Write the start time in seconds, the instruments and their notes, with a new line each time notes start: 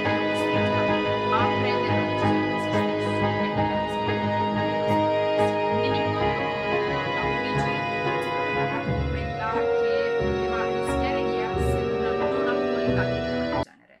Already playing: synth drone G#1, ambient pad G#4 B4 D#5, violin section B5 D#6 A6
0.04 cello section G#2, violin section D#4 G#4
0.38 cello section G#2, violin section D#4 B4
0.54 double bass section G#1, cello section G#2, violin section D#4 G#4
0.71 cello section G#2, violin section D#4 D#5
0.87 double bass section G#1, cello section G#2, violin section D#4 G#4
1.05 cello section G#2, violin section D#4 D#5
1.38 cello section G#2, violin section D#4 G#4
1.55 double bass section G#1, cello section G#2, violin section D#4 D#5
1.71 cello section G#2, violin section D#4 B4
1.87 double bass section G#1, cello section G#2, violin section D#4 G#4
2.11 violin section G#6
2.21 double bass section G#1, cello section G#2, violin section D#4 G#4
2.72 cello section G#2, violin section D#4 G#4
3.05 cello section G#2, violin section D#4 B4
3.21 double bass section G#1, cello section G#2, violin section D#4 G#4
3.38 cello section G#2, violin section D#4 D#5
3.54 double bass section G#1, synth drone G#1, cello section G#2, violin section D#4 G#4 G#5 A#5, ambient pad G#4 A#4 D#5, taiko
3.71 cello section G#2, violin section D#4 D#5
4.05 cello section G#2, violin section D#4 G#4
4.20 double bass section G#1, cello section G#2, violin section D#4 D#5 A#6
4.38 cello section G#2, violin section D#4 A#4
4.53 double bass section G#1, cello section G#2, violin section D#4 G#4
4.87 double bass section G#1, cello section G#2, violin section D#4 G#4 D#6
5.37 cello section G#2, violin section D#4 G#4
5.71 cello section G#2, violin section D#4 A#4
5.87 double bass section G#1, cello section G#2, violin section D#4 G#4
6.05 cello section G#2, violin section D#4 D#5
6.20 double bass section C#2, cello section C#3, violin section F4 G#4 B5, ambient pad B4 F5
6.38 cello section C#3, violin section F4 C#5
6.70 cello section C#3, violin section F4 G#4
6.87 double bass section C#2, cello section C#3, violin section F4 C#5
7.05 cello section C#3, violin section F4 B4
7.20 double bass section C#2, cello section C#3, violin section F4 G#4
7.53 double bass section C#2, cello section C#3, violin section F4 G#4
8.04 cello section C#3, violin section F4 G#4
8.37 cello section C#3, violin section F4 B4
8.54 double bass section C#2, cello section C#3, violin section F4 G#4
8.70 cello section C#3, violin section F4 C#5
8.87 double bass section F#1, synth drone F#1, cello section F#2, ambient pad A#4 C#5 F#5, violin section E6 A#6, taiko
9.54 viola section C#4, violin section A#4 A#5, clarinet A#4
10.20 cello section C#2, double bass section C#2, clarinet F#4, taiko
10.87 viola section C#4, violin section A#4 A#5, taiko
11.53 double bass section E1, cello section E2, synth drone E2, clarinet G4, ambient pad B4 D5 E5, taiko
12.20 viola section D4, violin section G4 B5
12.87 double bass section B1, cello section B2, clarinet B4, taiko
13.54 viola section D4, violin section G4 B5, taiko